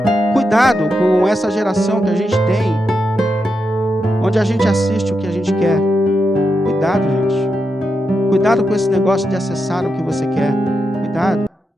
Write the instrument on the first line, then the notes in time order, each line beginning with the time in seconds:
nylon-string guitar
0.04 G#3 D#4 G#4 C5 F5
0.34 C5
0.64 D#5
0.90 D#4 C5
1.19 G#4
1.47 G#4
1.76 G3
2.03 G#3
2.31 A2 C5
2.60 A4
2.89 A4
3.18 A3 C5
3.45 A4
4.03 A2 F4
4.59 G2 B4
5.47 G3 G4
5.77 G4
6.06 D4
6.35 D3 G4
6.65 B4
6.93 C3 G3 D#4 G4
7.23 G4
7.53 G4
7.81 D#4
8.08 G3
8.40 D#4
8.67 G4
8.94 G3
9.23 C3
9.53 D#4
9.82 G4
10.11 C4
10.37 G#3
10.66 C4
10.94 D#4
11.22 G#3